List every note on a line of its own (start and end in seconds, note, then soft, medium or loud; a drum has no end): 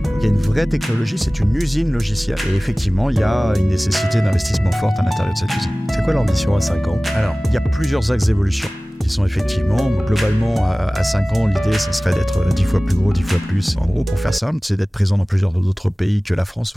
0.00 3.10 D3 medium
0.00 3.11 E3 medium
0.04 0.79 E1 loud
0.04 3.12 G#3 medium
0.04 3.14 B3 medium
0.04 2.73 B4 medium
0.04 kick loud
0.04 closed hi-hat medium
0.10 0.14 D#4 medium
0.17 3.18 E4 medium
0.44 closed hi-hat medium
0.82 clap loud
0.82 closed hi-hat medium
1.21 1.41 E1 loud
1.21 kick medium
1.21 closed hi-hat medium
1.42 2.73 E1 loud
1.42 kick medium
1.61 closed hi-hat medium
2.00 closed hi-hat medium
2.38 clap medium
2.38 closed hi-hat medium
2.77 3.14 E1 loud
2.77 kick medium
2.77 closed hi-hat medium
3.12 3.95 D2 loud
3.12 5.44 D3 medium
3.12 5.45 F#3 medium
3.12 kick loud
3.16 5.46 A3 medium
3.16 5.47 C#4 medium
3.16 3.97 C#5 medium
3.16 closed hi-hat medium
3.22 5.49 F#4 medium
3.55 closed hi-hat medium
3.94 4.31 A2 loud
3.94 4.75 E5 loud
3.94 clap loud
3.94 closed hi-hat medium
4.33 4.53 D2 loud
4.33 kick medium
4.33 closed hi-hat medium
4.54 5.46 A2 loud
4.54 kick medium
4.72 5.12 F#5 medium
4.72 closed hi-hat medium
5.11 5.51 A5 loud
5.11 closed hi-hat medium
5.48 6.27 C3 medium
5.48 6.27 F#3 medium
5.48 6.28 G#3 medium
5.48 6.29 B3 medium
5.48 5.58 G#5 medium
5.48 clap medium
5.48 closed hi-hat medium
5.53 6.29 E4 medium
5.89 6.26 G#1 loud
5.89 6.25 E5 loud
5.89 closed hi-hat medium
6.24 7.41 C#2 loud
6.24 9.33 C#3 medium
6.24 9.35 E3 medium
6.24 kick loud
6.24 closed hi-hat medium
6.28 9.36 G#3 medium
6.28 9.37 B3 medium
6.28 6.61 C#5 medium
6.34 6.38 D#4 medium
6.40 9.42 E4 medium
6.60 6.67 E5 medium
6.67 7.07 D5 medium
6.67 closed hi-hat medium
7.06 8.19 E5 medium
7.06 clap loud
7.06 closed hi-hat medium
7.45 7.65 C#2 loud
7.45 kick medium
7.45 closed hi-hat medium
7.66 8.20 C#2 loud
7.66 kick medium
7.84 closed hi-hat medium
8.22 8.60 C#2 loud
8.22 kick medium
8.22 closed hi-hat medium
8.62 clap medium
8.62 closed hi-hat medium
9.01 9.38 C#2 medium
9.01 kick medium
9.01 closed hi-hat medium
9.36 10.52 B1 loud
9.36 12.45 D3 medium
9.36 12.46 A3 medium
9.36 9.79 D5 medium
9.36 kick loud
9.36 closed hi-hat medium
9.40 12.49 C#3 medium
9.40 12.48 B3 medium
9.45 12.50 F#4 medium
9.78 10.58 C#5 medium
9.78 closed hi-hat medium
10.00 cross-stick medium
10.17 clap loud
10.17 closed hi-hat medium
10.56 12.08 B1 loud
10.56 10.65 F#5 medium
10.56 kick medium
10.56 closed hi-hat medium
10.95 11.57 E5 medium
10.95 closed hi-hat medium
11.35 closed hi-hat medium
11.55 12.14 D5 medium
11.55 cross-stick medium
11.73 clap medium
11.73 closed hi-hat medium
12.12 12.49 B1 loud
12.12 12.86 C#5 medium
12.12 closed hi-hat soft
12.33 closed hi-hat medium
12.47 13.26 A1 loud
12.47 14.39 E3 medium
12.47 14.39 A3 medium
12.47 kick loud
12.47 closed hi-hat medium
12.52 14.39 B3 medium
12.52 14.39 C#4 medium
12.57 14.39 G#4 medium
12.90 closed hi-hat medium
13.11 cross-stick medium
13.29 clap loud
13.29 closed hi-hat medium
13.68 14.39 A1 medium
13.68 kick medium
13.68 closed hi-hat medium
14.07 14.27 G#4 medium
14.07 14.27 B4 medium
14.07 closed hi-hat medium
14.28 14.39 A4 medium
14.28 14.39 C#5 medium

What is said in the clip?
il y a une vraie technologie. C'est une usine logicielle. Et effectivement, il y a une nécessité d'investissement forte à l'intérieur de cette usine. C'est quoi l'ambition à 5 ans? Alors, il y a plusieurs axes d'évolution qui sont effectivement, globalement, à, 5 ans, l'idée, ce serait d'être 10 fois plus gros, 10 fois plus. En gros, pour faire simple, c'est d'être présent dans plusieurs autres pays que la France